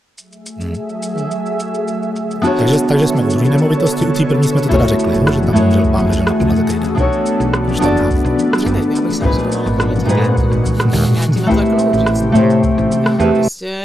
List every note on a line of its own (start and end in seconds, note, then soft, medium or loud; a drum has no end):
0.17 2.13 F#3 medium
0.17 2.13 A3 medium
0.17 2.14 G#4 medium
0.17 2.13 E5 medium
0.17 shaker soft
0.33 shaker soft
0.46 shaker medium
0.61 shaker soft
0.74 shaker soft
0.89 shaker soft
1.03 shaker medium
1.18 shaker soft
1.31 shaker soft
1.46 shaker soft
1.60 shaker medium
1.74 shaker soft
1.88 shaker soft
2.03 shaker soft
2.15 4.67 D3 medium
2.15 4.68 B3 medium
2.15 4.68 A4 medium
2.15 4.68 C#5 medium
2.15 shaker medium
2.31 shaker soft
2.42 4.64 B3 medium
2.42 4.64 D4 medium
2.42 4.65 F#4 medium
2.42 4.66 A4 medium
2.42 shaker soft
2.47 4.66 C#5 loud
2.60 shaker soft
2.73 shaker medium
2.88 shaker soft
3.02 shaker soft
3.17 shaker soft
3.30 shaker medium
3.43 high conga medium
3.43 shaker soft
3.58 shaker soft
3.73 shaker soft
3.86 shaker medium
4.00 low conga medium
4.00 shaker soft
4.14 shaker soft
4.29 shaker soft
4.43 shaker medium
4.58 shaker soft
4.68 4.81 F#1 medium
4.68 6.67 E3 medium
4.68 5.51 A3 medium
4.68 9.19 A3 medium
4.68 5.51 E4 medium
4.68 5.52 F#4 medium
4.68 6.67 F#4 medium
4.68 6.67 G#4 medium
4.68 5.53 G#4 medium
4.68 kick loud
4.68 shaker soft
4.73 5.53 C#5 medium
4.86 shaker soft
4.99 shaker medium
5.14 5.49 F#1 medium
5.14 shaker soft
5.27 cross-stick medium
5.27 shaker soft
5.41 high conga medium
5.41 shaker soft
5.53 5.91 F#2 medium
5.53 6.66 A3 medium
5.53 6.66 E4 medium
5.53 6.67 F#4 medium
5.53 6.68 G#4 medium
5.53 shaker medium
5.58 6.68 C#5 medium
5.71 shaker soft
5.84 kick loud
5.84 shaker soft
5.98 6.08 F#1 medium
5.98 shaker soft
6.12 kick medium
6.12 high conga medium
6.12 shaker medium
6.27 cross-stick medium
6.27 shaker soft
6.40 6.50 C#2 medium
6.40 low conga medium
6.40 shaker soft
6.56 shaker soft
6.69 9.21 B3 medium
6.69 9.21 D4 medium
6.69 shaker medium
6.83 high conga medium
6.83 shaker soft
6.95 7.07 B1 medium
6.95 7.77 B3 medium
6.95 7.78 D4 medium
6.95 7.78 F#4 medium
6.95 7.79 A4 medium
6.95 kick loud
6.95 shaker soft
6.99 7.80 C#5 medium
7.12 shaker soft
7.26 shaker medium
7.40 7.75 B1 medium
7.40 shaker soft
7.53 cross-stick medium
7.53 shaker soft
7.68 high conga loud
7.68 shaker soft
7.79 8.18 F#1 medium
7.79 9.18 B3 medium
7.79 9.19 D4 medium
7.79 9.20 F#4 medium
7.79 9.20 A4 medium
7.79 shaker medium
7.84 9.21 D5 medium
7.97 shaker soft
8.10 kick loud
8.10 shaker soft
8.25 8.34 B1 medium
8.25 shaker soft
8.38 high conga medium
8.38 shaker medium
8.53 cross-stick medium
8.53 shaker soft
8.66 8.77 F#1 medium
8.66 shaker soft
8.82 shaker soft
8.96 shaker medium
9.09 high conga medium
9.09 shaker soft
9.21 9.34 G#1 medium
9.21 10.04 A#2 medium
9.21 11.20 A#2 medium
9.21 11.20 G#3 medium
9.21 10.04 D#4 medium
9.21 11.20 F#4 medium
9.21 10.05 G#4 medium
9.21 kick loud
9.21 shaker soft
9.25 10.06 B4 medium
9.39 shaker soft
9.52 shaker medium
9.66 10.02 G#1 medium
9.66 shaker soft
9.80 cross-stick medium
9.80 shaker soft
9.96 high conga medium
9.96 shaker soft
10.05 10.45 G#2 medium
10.05 11.18 A#2 medium
10.05 11.19 D#4 medium
10.05 shaker medium
10.10 11.21 G#4 medium
10.10 11.21 B4 medium
10.24 shaker soft
10.37 kick loud
10.37 shaker soft
10.52 10.61 G#1 medium
10.52 shaker soft
10.65 kick medium
10.65 high conga medium
10.65 shaker medium
10.80 cross-stick medium
10.80 shaker soft
10.93 11.04 D#2 medium
10.93 low conga medium
10.93 shaker soft
11.09 shaker soft
11.21 13.48 C3 medium
11.21 13.48 A3 medium
11.21 13.48 G4 medium
11.21 shaker medium
11.36 high conga medium
11.36 shaker soft
11.47 11.60 A1 medium
11.47 12.30 A3 medium
11.47 12.31 C4 medium
11.47 12.31 E4 medium
11.47 12.32 G4 medium
11.47 kick loud
11.51 12.32 B4 medium
11.51 shaker soft
11.66 shaker soft
11.79 shaker medium
11.93 12.28 A1 medium
11.93 shaker soft
12.06 cross-stick medium
12.06 shaker soft
12.22 high conga medium
12.22 shaker soft
12.32 12.71 A2 medium
12.32 13.16 A3 medium
12.32 13.16 C4 medium
12.32 13.17 E4 medium
12.32 13.17 G4 medium
12.32 shaker medium
12.37 13.18 C5 medium
12.50 shaker soft
12.63 kick loud
12.63 shaker soft
12.78 12.87 A1 medium
12.78 shaker soft
12.90 high conga medium
12.90 shaker medium
13.06 cross-stick medium
13.06 shaker soft
13.19 13.30 E2 medium
13.19 13.48 A3 medium
13.19 13.48 C4 medium
13.19 13.48 E4 medium
13.19 13.48 G4 medium
13.19 13.48 B4 medium
13.19 shaker soft
13.35 shaker soft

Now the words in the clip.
Mm. Takže, takže jsme u druhé nemovitosti, u té první jsme to teda řekli, jo, že tam umřel pán, ležel na podlaze týden. 14 dní. Nevím, já bych se rozhodovala podle těch klientů. Jako. Já ti na to jako nemohu říct. Hm? Jo, prostě